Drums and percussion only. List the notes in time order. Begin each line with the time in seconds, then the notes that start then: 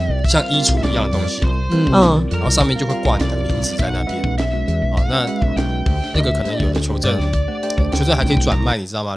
0.24 kick, closed hi-hat
0.53 closed hi-hat
0.69 kick
0.83 snare, closed hi-hat
1.13 open hi-hat
1.42 kick, closed hi-hat
1.71 closed hi-hat
1.87 kick
2.02 snare, closed hi-hat
2.31 closed hi-hat
2.61 kick, closed hi-hat
2.90 closed hi-hat
3.05 kick
3.20 snare, closed hi-hat
3.50 kick, open hi-hat
3.65 snare
3.79 kick, closed hi-hat
4.09 closed hi-hat
4.24 kick
4.38 snare, closed hi-hat
4.68 closed hi-hat
4.97 kick, closed hi-hat
5.27 closed hi-hat
5.42 kick
5.57 snare, closed hi-hat
5.86 kick, open hi-hat
6.03 snare
6.16 closed hi-hat
6.45 closed hi-hat
6.60 kick, snare
6.75 snare, closed hi-hat
7.05 closed hi-hat
7.20 snare
7.33 kick, closed hi-hat
7.63 closed hi-hat
7.78 kick
7.92 snare, closed hi-hat
8.22 kick
8.37 kick
8.51 kick, closed hi-hat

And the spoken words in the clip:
像衣橱一样的东西，嗯嗯然后上面就会挂你的名字在那边。哦，那那个可能有的求证，呃球证还可以转卖，你知道吗？